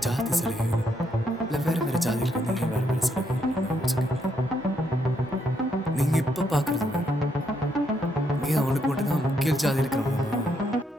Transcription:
\new Staff \with { instrumentName = "Analog synth bass" } { \clef bass \time 4/4 \key c \mixolydian \tempo 4 = 111 bes,16 bes16 f16 bes16 bes,16 bes,16 bes,16 f16 bes,16 bes16 bes16 d16 f16 f'16 f16 a16 | c16 c'16 g16 e16 c16 c16 c16 g16 c16 c'16 g16 e16 c16 c16 c16 g16 | c16 c'16 g16 e16 c16 c16 c16 g16 c16 c'16 g16 e16 c16 c16 c16 g16 | d16 d'16 a16 f16 d16 d16 d16 a16 d16 d'16 a16 f16 d16 d16 d16 a16 |
cis16 cis'16 gis16 eis16 cis16 cis16 cis16 gis16 cis16 cis'16 cis16 cis16 b16 eis16 gis16 b16 | }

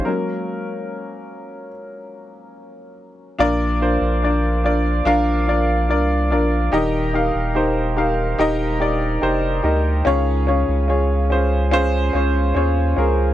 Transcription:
<<
  \new Staff \with { instrumentName = "Glass harmonica" } { \time 4/4 \key ees \lydian \tempo 4 = 72 << { r1 | <d'' f'' d'''>1 | <ees' g'' bes''>1 | <des' f'' aes''>1 | } \\ { r1 | bes'1~ | bes'1 | aes'1 | } >> }
  \new Staff \with { instrumentName = "Upright piano" } { \time 4/4 \key ees \lydian bes'2 r2 | <d' f' bes' d''>8 <d' f' bes' c''>8 <d' f' bes' d''>8 <d' f' bes' d''>8 <d' f' bes' f''>8 <d' f' bes' d''>8 <d' f' bes' d''>8 <d' f' bes' d''>8 | <ees' g' bes' ees''>8 <ees' g' bes' f''>8 <ees' g' bes' c''>8 <ees' g' bes' f''>8 <ees' g' bes' ees''>8 <ees' g' bes' d''>8 <ees' g' bes' c''>8 <ees' g' bes' ees''>8 | <des' f' aes' des''>8 <des' f' aes' des''>8 <des' f' aes' des''>8 <des' f' aes' c''>8 <des' f' aes' c''>8 <des' f' aes' des''>8 <des' f' aes' des''>8 <des' f' aes' bes'>8 | }
  \new Staff \with { instrumentName = "Upright piano" } { \clef bass \time 4/4 \key ees \lydian <ges bes des'>8 r2. r8 | bes,4. r2 r8 | ees4. r2 r8 | des4. r2 r8 | }
  \new Staff \with { instrumentName = "Sub bass" } { \clef bass \time 4/4 \key ees \lydian r1 | bes,,8. bes,,4~ bes,,16 bes,,4 c,8 bes,,8 | ees,,8. ees,,4~ ees,,16 ees,,4 f,,8 d,8 | des,8. des,4.~ des,16 des,8 ees,8 des,8 | }
>>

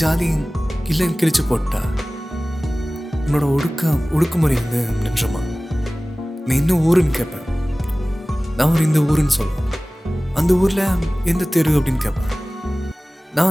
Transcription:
<<
  \new Staff \with { instrumentName = "Synth bell" } { \time 4/4 \key fis \major \tempo 4 = 93 ais''16 r8 cis'''16 r8 cis'''16 r16 dis'''16 r16 cis'''16 r16 cis'''8. r16 | r1 | r1 | r8. cis'''16 r16 dis'''16 cis'''16 r16 dis'''16 r16 cis'''16 r4 r16 |
ais''16 r8 cis'''16 r8 cis'''16 r16 ais''16 r16 dis'''16 r16 cis'''8. r16 | }
  \new Staff \with { instrumentName = "Synth stab" } { \time 4/4 \key fis \major <gis ais fis'>8. <gis ais fis'>8. <gis ais fis'>8 <gis ais fis'>16 r8 <gis ais fis'>8. <gis ais fis'>8 | <ais dis' fis'>8. <ais dis' fis'>8. <ais dis' fis'>8 <ais dis' fis'>16 r8 <ais dis' fis'>8. <ais dis' fis'>8 | <ais cis' eis'>8. <ais cis' eis'>8. <ais cis' eis'>8 <ais cis' eis'>16 r8 <ais cis' eis'>8. <ais cis' eis'>8 | <gis ais fis'>8. <gis ais fis'>8. <gis ais fis'>8 <gis ais fis'>16 r8 <gis ais fis'>16 r8 <gis ais fis'>16 r16 |
<gis ais fis'>8. <gis ais fis'>8. <gis ais fis'>8 <gis ais fis'>16 r8 <gis ais fis'>8. <gis ais fis'>8 | }
  \new Staff \with { instrumentName = "Upright bass" } { \clef bass \time 4/4 \key fis \major fis,,8 r16 eis,,8. r8 fis,,8. fis,,16 r8 cis,8 | dis,8 r16 cis,8. r8 dis,8. dis,16 r8 gis,,8 | ais,,8 r16 gis,,8. r8 ais,,8. ais,,16 r8 eis,,8 | fis,,8 r16 eis,,8. r8 fis,,8. fis,,16 r8 eis,,8 |
fis,,8 r16 eis,,8. r8 fis,,8. fis,,16 r8 cis,8 | }
  \new DrumStaff \with { instrumentName = "Drums" } \drummode { \time 4/4 <hh bd>8. bd16 <hh sn>4 <hh bd>8. bd16 <hc hh ss sn>4 | <hh bd>8. bd16 hh8 <hc sn>8 <hh bd>8 sn16 bd16 <hc hh ss sn>4 | <hh bd>8. bd16 <hh sn>4 <hh bd>8. bd16 <hc hh ss sn>4 | <hh bd>8. bd16 hh8 <hc sn>8 <hh bd>8 sn16 bd16 <hc hh ss sn>4 |
<hh bd>8. bd16 <hh sn>4 <hh bd>8. bd16 <hc hh ss sn>4 | }
>>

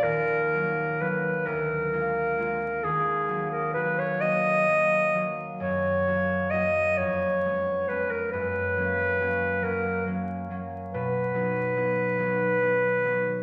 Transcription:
<<
  \new Staff \with { instrumentName = "Clarinet" } { \time 6/8 \key ees \minor \tempo 4. = 44 bes'4 ces''8 bes'4. | aes'8. bes'16 ces''16 des''16 ees''4~ ees''16 r16 | des''4 ees''8 des''4 ces''16 bes'16 | ces''4. bes'8 r4 |
b'2. | }
  \new Staff \with { instrumentName = "Harp" } { \time 6/8 \key ees \minor <ees, bes bes'>8 <ges bes ees'>8 <ges bes ees'>8 d,8 <aes bes f'>8 <aes bes f'>8 | ees,8 <ges bes ges'>8 <ges bes ges'>8 <ges bes ges'>8 <ges bes ges'>8 <ges bes ges'>8 | ges,8 <ges bes ges'>8 <ges bes ges'>8 f,8 <aes ces' des'>8 <aes ces' des'>8 | ges,8 <ges bes des'>8 <ges bes des'>8 <ges bes des'>8 <ges bes des'>8 <ges bes des'>8 |
b,8 <fis b dis'>8 <fis b dis'>8 <fis b dis'>8 <fis b dis'>8 <fis b dis'>8 | }
>>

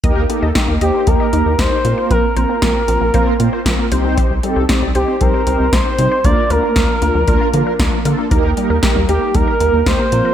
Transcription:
<<
  \new Staff \with { instrumentName = "Analog synth lead" } { \time 4/4 \key ees \major \tempo 4 = 116 r4. g'8 bes'4 c''4 | bes'8 bes'2. r8 | r4. g'8 bes'4 c''4 | d''8 bes'2. r8 |
r4. g'8 bes'4 c''4 | }
  \new Staff \with { instrumentName = "Analog polysynth" } { \time 4/4 \key ees \major <bes ees' g' bes'>8 <bes ees' g' a'>8 <bes ees' g' bes'>8 <bes ees' g' c''>8 <bes ees' g' bes'>8 <bes ees' g' bes'>8 <bes ees' g' bes'>8 <bes c' f' bes'>8~ | <bes c' f' bes'>8 <bes c' f' bes'>8 <bes c' f' g'>8 <bes c' f' bes'>8 <bes c' f' bes'>8 <bes c' f' c''>8 <bes c' f' bes'>8 <c' ees' g' c''>8~ | <c' ees' g' c''>8 <c' ees' g' a'>8 <c' ees' g' d''>8 <c' ees' g' c''>8 <c' ees' g' c''>8 <c' ees' g' c''>8 <c' ees' g' c''>8 <c' ees' g' c''>8 | <bes d' f' bes'>8 <bes d' f' bes'>8 <bes d' f' bes'>8 <bes d' f' bes'>8 <bes d' f' bes'>8 <bes d' f' bes'>8 <bes d' f' bes'>8 <bes d' f' a'>8 |
<bes ees' g' bes'>8 <bes ees' g' bes'>8 <bes ees' g' bes'>8 <bes ees' g' bes'>8 <bes ees' g' bes'>8 <bes ees' g' bes'>8 <bes ees' g' bes'>8 <bes c' f' bes'>8 | }
  \new Staff \with { instrumentName = "Synth arpeggio sound" } { \time 4/4 \key ees \major ees''16 r16 bes16 ees''16 ees'16 bes16 ees''16 ees'16 bes16 ees''16 ees'16 r16 ees''16 ees'16 bes16 c''16 | c'16 r16 c''16 c'16 bes16 r16 c'16 bes16 c''16 c'16 bes16 c''16 c'16 bes16 c''16 c'16 | c''16 r16 g16 c''16 c'16 g16 c''16 c'16 g16 c''16 c'16 r16 c''16 c'16 g16 c''16 | bes16 r16 bes'16 bes16 f16 r16 bes16 f16 bes'16 bes16 f16 bes'16 bes16 f16 bes'16 bes16 |
bes'16 r16 g16 bes'16 bes16 g16 bes'16 bes16 g16 bes'16 bes16 r16 bes'16 bes16 f16 bes'16 | }
  \new Staff \with { instrumentName = "Analog synth bass" } { \clef bass \time 4/4 \key ees \major ees,16 ees,16 r16 ees,16 r16 ees,16 ees,16 r16 ees,16 r16 ees,16 ees,16 ees,16 r16 bes,16 r16 | bes,,16 r16 bes,,16 r16 bes,,16 r16 bes,,16 bes,,16 bes,,16 r16 bes,16 r16 bes,,16 r16 c,8~ | c,16 c,16 r16 c,16 r16 c,16 c,16 r16 c,16 r16 c,16 c,16 c,16 r16 c16 r16 | d,16 r16 d,16 r16 d,16 r16 d,16 d,16 d,16 r16 d16 r16 d,16 r16 d16 r16 |
ees,16 ees,16 r16 ees,16 r16 ees,16 ees,16 r16 ees,16 r16 ees,16 ees,16 ees,16 r16 bes,16 r16 | }
  \new DrumStaff \with { instrumentName = "Drums" } \drummode { \time 4/4 <hh bd>8 hh8 <hh bd sn>8 hh8 <hh bd>8 hh8 <hh bd sn>8 hh8 | <hh bd>8 hh8 <hh bd sn>8 hh8 <hh bd>8 hh8 <hh bd sn>8 hh8 | <hh bd>8 hh8 <hh bd sn>8 hh8 <hh bd>8 hh8 <hh bd sn>8 hh8 | <hh bd>8 hh8 <hh bd sn>8 hh8 <hh bd>8 hh8 <hh bd sn>8 hh8 |
<hh bd>8 hh8 <hh bd sn>8 hh8 <hh bd>8 hh8 <hh bd sn>8 hh8 | }
>>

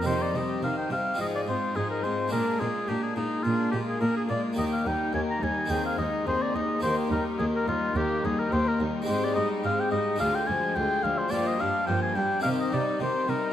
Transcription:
<<
  \new Staff \with { instrumentName = "Oboe" } { \time 4/4 \key ees \major \tempo 4 = 107 c''16 d''16 ees''8 f''16 g''16 f''8 ees''16 d''16 c''8 aes'16 bes'16 c''8 | bes'8 aes'8 g'16 aes'16 ees'8 f'8 g'16 aes'16 bes'16 aes'16 d''8 | ees''16 f''16 g''8 aes''16 bes''16 aes''8 g''16 f''16 ees''8 c''16 d''16 ees''8 | c''8 bes'8 aes'16 bes'16 f'8 g'8 aes'16 bes'16 c''16 bes'16 r8 |
c''16 d''16 ees''8 f''16 g''16 ees''8 f''16 g''16 aes''8 g''8 f''16 c''16 | d''16 ees''16 f''8 g''16 aes''16 g''8 f''16 ees''16 d''8 c''8 bes'8 | }
  \new Staff \with { instrumentName = "Violin section" } { \time 4/4 \key ees \major c''8 g'8 c''8 g'8 aes'8 f'8 aes'8 f'8 | aes'8 f'8 aes'8 f'8 aes'8 f'8 aes'8 f'8 | g'8 ees'8 g'8 ees'8 aes'8 ees'8 aes'8 ees'8 | g'8 ees'8 g'8 ees'8 g'8 ees'8 g'8 ees'8 |
g'8 ees'8 g'8 ees'8 f'8 d'8 f'8 d'8 | f'8 d'8 f'8 d'8 g'8 ees'8 g'8 ees'8 | }
  \new Staff \with { instrumentName = "Violin section" } { \time 4/4 \key ees \major ees'8 c'8 ees'8 c'8 ees'8 c'8 ees'8 c'8 | d'8 bes8 d'8 bes8 d'8 bes8 d'8 bes8 | bes8 ees'8 bes8 ees'8 c'8 ees'8 c'8 ees'8 | bes8 ees'8 bes8 ees'8 bes8 ees'8 bes8 ees'8 |
c'8 ees'8 c'8 ees'8 aes8 aes8 aes8 aes8 | bes8 d'8 bes8 d'8 c'8 ees'8 c'8 ees'8 | }
  \new Staff \with { instrumentName = "Viola section" } { \clef bass \time 4/4 \key ees \major ees8 g8 ees8 g8 f8 aes8 f8 aes8 | bes8 aes8 bes8 aes8 bes8 aes8 bes8 aes8 | ees8 g8 ees8 g8 ees8 aes8 ees8 aes8 | ees8 g8 ees8 g8 ees8 g8 ees8 g8 |
aes8 g8 aes8 g8 d8 f8 d8 f8 | f8 g8 f8 g8 ees8 g8 ees8 g8 | }
  \new Staff \with { instrumentName = "Harpsichord" } { \time 4/4 \key ees \major <c' ees' g'>2 <c' ees' f'>2 | <aes d' f'>1 | <bes ees' g'>2 <c' ees' aes'>2 | <bes ees' g'>1 |
<aes c' ees' g'>2 <aes d' f'>2 | <bes d' g'>2 <c' ees' g'>2 | }
  \new Staff \with { instrumentName = "Harpsichord" } { \clef bass \time 4/4 \key ees \major c8 c8 c8 c8 aes,8 aes,8 aes,8 aes,8 | bes,8 bes,8 bes,8 bes,8 bes,8 bes,8 bes,8 bes,8 | ees,8 ees,8 ees,8 ees,8 ees,8 ees,8 ees,8 ees,8 | ees,8 ees,8 ees,8 ees,8 ees,8 ees,8 ees,8 ees,8 |
aes,8 aes,8 aes,8 aes,8 d,8 d,8 d,8 d,8 | g,8 g,8 g,8 g,8 c8 c8 c8 c8 | }
  \new Staff \with { instrumentName = "Cello section" } { \clef bass \time 4/4 \key ees \major c8 c8 c8 c8 aes,8 aes,8 aes,8 aes,8 | bes,8 bes,8 bes,8 bes,8 bes,8 bes,8 bes,8 bes,8 | ees,8 ees,8 ees,8 ees,8 ees,8 ees,8 ees,8 ees,8 | ees,8 ees,8 ees,8 ees,8 ees,8 ees,8 ees,8 ees,8 |
aes,8 aes,8 aes,8 aes,8 d,8 d,8 d,8 d,8 | g,8 g,8 g,8 g,8 c8 c8 c8 c8 | }
>>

